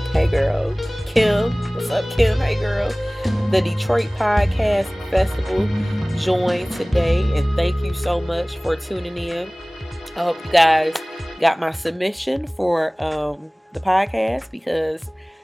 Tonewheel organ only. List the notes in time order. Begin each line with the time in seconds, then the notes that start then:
Already playing: D#4 F4 G#4 B4
2.17 D#4 F#4 A#4 C5
6.93 D#4 F4 G#4 B4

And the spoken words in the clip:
Hey, girl. Kim, what's up, Kim? Hey, girl. The Detroit Podcast Festival joined today, and thank you so much for tuning in. I hope you guys got my submission for um, the podcast because